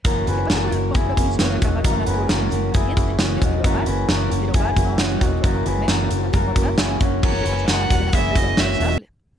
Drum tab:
CC |--------|--------|--------|--------|
HH |xxxxxxxx|xxxxxxxx|xxxxxxxx|xxxxxxxx|
SD |--o---o-|--o---o-|--o---o-|--o---o-|
BD |o---oo-o|o---oo-o|o---oo-o|o---oo-o|

CC |x-------|
HH |-xxxxxxo|
SD |--o---o-|
BD |o--ooo--|